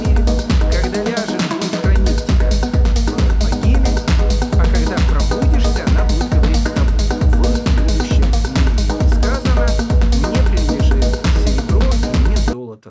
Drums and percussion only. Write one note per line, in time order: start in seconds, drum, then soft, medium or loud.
0.05 kick loud
0.05 closed hi-hat medium
0.05 tambourine soft
0.16 cross-stick medium
0.16 closed hi-hat medium
0.27 open hi-hat loud
0.27 ride medium
0.27 tambourine medium
0.39 cross-stick medium
0.39 closed hi-hat medium
0.39 tambourine soft
0.50 kick loud
0.50 snare loud
0.50 closed hi-hat medium
0.50 tambourine soft
0.61 cross-stick medium
0.61 closed hi-hat soft
0.72 open hi-hat loud
0.72 ride medium
0.72 tambourine medium
0.84 cross-stick medium
0.84 closed hi-hat medium
0.84 tambourine soft
0.94 closed hi-hat medium
0.94 tambourine soft
1.06 cross-stick medium
1.06 snare medium
1.06 closed hi-hat medium
1.17 open hi-hat loud
1.17 ride medium
1.17 tambourine medium
1.28 cross-stick medium
1.28 closed hi-hat medium
1.28 tambourine soft
1.39 snare loud
1.39 closed hi-hat medium
1.39 tambourine soft
1.51 snare medium
1.51 closed hi-hat medium
1.61 snare medium
1.61 open hi-hat loud
1.61 ride medium
1.61 tambourine medium
1.73 snare medium
1.73 closed hi-hat medium
1.73 tambourine soft
1.84 kick loud
1.84 closed hi-hat medium
1.84 tambourine soft
1.96 cross-stick loud
1.96 closed hi-hat medium
2.06 open hi-hat loud
2.06 ride medium
2.06 tambourine medium
2.18 cross-stick medium
2.18 closed hi-hat medium
2.18 tambourine soft
2.29 kick loud
2.29 snare loud
2.29 closed hi-hat medium
2.29 tambourine soft
2.40 cross-stick medium
2.40 closed hi-hat medium
2.51 open hi-hat loud
2.51 ride medium
2.51 tambourine medium
2.63 cross-stick medium
2.63 closed hi-hat medium
2.63 tambourine soft
2.74 kick loud
2.74 closed hi-hat medium
2.74 tambourine soft
2.85 cross-stick medium
2.85 snare medium
2.85 closed hi-hat medium
2.96 open hi-hat loud
2.96 ride medium
2.96 tambourine medium
3.07 cross-stick medium
3.07 closed hi-hat medium
3.07 tambourine soft
3.18 kick loud
3.18 snare loud
3.18 closed hi-hat medium
3.18 tambourine soft
3.30 cross-stick medium
3.30 closed hi-hat medium
3.41 open hi-hat loud
3.41 ride medium
3.41 tambourine medium
3.52 cross-stick medium
3.52 closed hi-hat medium
3.52 tambourine soft
3.63 kick loud
3.63 closed hi-hat medium
3.63 tambourine soft
3.74 cross-stick medium
3.74 closed hi-hat medium
3.85 open hi-hat loud
3.85 ride medium
3.85 tambourine medium
3.97 cross-stick medium
3.97 closed hi-hat medium
3.97 tambourine soft
4.08 kick loud
4.08 snare loud
4.08 closed hi-hat medium
4.08 tambourine soft
4.19 cross-stick medium
4.19 closed hi-hat medium
4.30 open hi-hat loud
4.30 ride medium
4.30 tambourine medium
4.42 cross-stick medium
4.42 closed hi-hat medium
4.42 tambourine soft
4.53 kick loud
4.53 closed hi-hat medium
4.53 tambourine soft
4.64 cross-stick medium
4.64 snare medium
4.64 closed hi-hat medium
4.75 open hi-hat loud
4.75 ride medium
4.75 tambourine medium
4.87 cross-stick medium
4.87 closed hi-hat medium
4.87 tambourine soft
4.97 kick loud
4.97 snare loud
4.97 closed hi-hat medium
4.97 tambourine soft
5.09 cross-stick medium
5.09 closed hi-hat medium
5.20 open hi-hat loud
5.20 ride medium
5.20 tambourine medium
5.31 cross-stick medium
5.31 closed hi-hat medium
5.31 tambourine soft
5.42 kick loud
5.42 closed hi-hat medium
5.42 tambourine soft
5.54 cross-stick medium
5.54 closed hi-hat medium
5.64 open hi-hat loud
5.64 ride medium
5.64 tambourine medium
5.76 cross-stick medium
5.76 closed hi-hat medium
5.76 tambourine soft
5.87 kick loud
5.87 snare loud
5.87 closed hi-hat medium
5.87 tambourine soft
5.98 cross-stick medium
5.98 closed hi-hat medium
6.09 open hi-hat loud
6.09 ride medium
6.09 tambourine medium
6.21 cross-stick medium
6.21 closed hi-hat medium
6.21 tambourine soft
6.32 kick loud
6.32 closed hi-hat medium
6.32 tambourine soft
6.43 cross-stick medium
6.43 snare medium
6.43 closed hi-hat medium
6.54 open hi-hat loud
6.54 ride medium
6.54 tambourine medium
6.66 cross-stick loud
6.66 closed hi-hat medium
6.66 tambourine soft
6.76 kick loud
6.76 snare loud
6.76 closed hi-hat medium
6.76 tambourine soft
6.88 cross-stick medium
6.88 closed hi-hat medium
6.99 open hi-hat loud
6.99 ride medium
6.99 tambourine medium
7.11 cross-stick loud
7.11 closed hi-hat medium
7.11 tambourine soft
7.21 kick loud
7.21 closed hi-hat medium
7.21 tambourine soft
7.33 cross-stick loud
7.33 closed hi-hat medium
7.44 open hi-hat loud
7.44 ride medium
7.44 tambourine medium
7.55 cross-stick medium
7.55 closed hi-hat medium
7.55 tambourine soft
7.66 kick loud
7.66 snare loud
7.66 closed hi-hat medium
7.66 tambourine soft
7.78 cross-stick medium
7.78 closed hi-hat soft
7.88 open hi-hat loud
7.88 ride medium
7.88 tambourine medium
8.00 cross-stick loud
8.00 closed hi-hat medium
8.00 tambourine soft
8.11 kick loud
8.11 closed hi-hat medium
8.11 tambourine soft
8.22 cross-stick medium
8.22 snare medium
8.22 closed hi-hat medium
8.33 open hi-hat loud
8.33 ride medium
8.33 tambourine medium
8.45 cross-stick medium
8.45 closed hi-hat medium
8.45 tambourine soft
8.56 kick loud
8.56 snare loud
8.56 closed hi-hat medium
8.56 tambourine soft
8.67 cross-stick loud
8.67 closed hi-hat medium
8.78 open hi-hat loud
8.78 ride medium
8.78 tambourine medium
8.90 cross-stick medium
8.90 closed hi-hat medium
8.90 tambourine soft
9.00 kick loud
9.00 closed hi-hat medium
9.00 tambourine soft
9.12 cross-stick loud
9.12 closed hi-hat medium
9.23 open hi-hat loud
9.23 ride medium
9.23 tambourine medium
9.34 cross-stick medium
9.34 closed hi-hat medium
9.34 tambourine soft
9.45 kick loud
9.45 snare loud
9.45 closed hi-hat medium
9.45 tambourine soft
9.57 cross-stick medium
9.57 closed hi-hat soft
9.68 open hi-hat loud
9.68 ride medium
9.68 tambourine medium
9.79 cross-stick loud
9.79 closed hi-hat soft
9.79 tambourine soft
9.90 kick loud
9.90 closed hi-hat medium
9.90 tambourine soft
10.02 cross-stick medium
10.02 snare medium
10.02 closed hi-hat soft
10.12 open hi-hat loud
10.12 ride medium
10.12 tambourine medium
10.24 cross-stick loud
10.24 closed hi-hat soft
10.24 tambourine soft
10.35 kick loud
10.35 snare loud
10.35 closed hi-hat medium
10.35 tambourine soft
10.46 cross-stick loud
10.46 closed hi-hat medium
10.57 open hi-hat loud
10.57 ride medium
10.57 tambourine medium
10.69 cross-stick medium
10.69 closed hi-hat medium
10.69 tambourine soft
10.80 kick loud
10.80 closed hi-hat medium
10.80 tambourine soft
10.91 cross-stick loud
10.91 closed hi-hat medium
11.02 open hi-hat loud
11.02 ride medium
11.02 tambourine medium
11.13 cross-stick medium
11.13 closed hi-hat medium
11.13 tambourine soft
11.24 kick loud
11.24 snare loud
11.24 closed hi-hat medium
11.24 tambourine soft
11.36 cross-stick medium
11.36 closed hi-hat soft
11.47 open hi-hat loud
11.47 ride medium
11.47 tambourine medium
11.58 cross-stick medium
11.58 closed hi-hat medium
11.58 tambourine soft
11.69 kick loud
11.69 closed hi-hat medium
11.69 tambourine soft
11.81 cross-stick medium
11.81 snare medium
11.81 closed hi-hat soft
11.91 open hi-hat loud
11.91 ride medium
11.91 tambourine medium
12.03 cross-stick medium
12.03 closed hi-hat soft
12.03 tambourine soft
12.14 kick loud
12.14 snare loud
12.14 closed hi-hat medium
12.14 tambourine soft
12.25 cross-stick medium
12.25 closed hi-hat medium
12.36 open hi-hat loud
12.36 ride medium
12.36 tambourine medium
12.48 cross-stick loud
12.48 closed hi-hat soft
12.48 tambourine soft